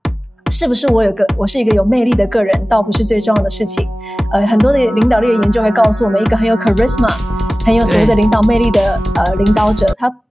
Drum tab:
HH |----------------|----------------|----------------|----------------|
SD |----------------|----------------|----------------|----------------|
BD |o---o---o---o---|o---o---o---o---|o---o---o---o---|o---o---o---o---|

HH |xx-xxx-xxx-xxx-x|xx-xxx-xxx-xxx-x|
SD |----o-------o---|----o-------o---|
BD |o---o---o---o---|o---o---o---o---|